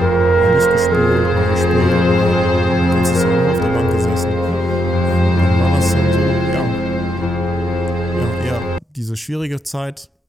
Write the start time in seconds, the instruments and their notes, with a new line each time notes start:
Already playing: harp F3, felt piano G6
0.01 double bass section F1, harp F2, cello section F2, viola section C4 G#4, clarinet A#4, violin section C5
0.47 harp F3
0.91 harp F3, clarinet G#4
1.36 harp F2
1.80 harp F2, clarinet F4
2.25 harp F2
2.70 harp F2
3.15 harp F2, clarinet A#4
3.59 double bass section F1, cello section F2, harp F2, viola section G#3 C4, clarinet G#4, violin section C5
4.03 harp F3
4.48 harp F3, clarinet G4
4.93 harp F2
5.36 harp F2, clarinet E4
5.83 harp F2
6.28 harp F2
6.74 harp F2
7.20 double bass section F1, harp F2, cello section F2, viola section C4 G#4, clarinet E4, violin section C5
7.67 harp F3
8.14 harp F3, clarinet F4
8.60 harp F2